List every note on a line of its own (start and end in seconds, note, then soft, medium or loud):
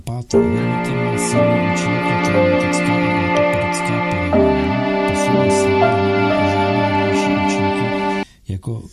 0.33 4.30 A#1 soft
0.33 4.30 F3 soft
0.33 4.31 D4 soft
0.33 1.31 A#4 soft
1.35 4.34 F2 soft
1.35 2.31 D5 medium
2.34 3.30 C5 medium
3.34 4.30 D5 medium
4.33 8.23 C2 soft
4.33 8.23 G3 soft
4.33 8.23 D4 medium
4.33 5.77 D#5 medium
5.33 8.23 G2 soft
5.81 6.27 F5 medium
6.30 8.23 D#5 medium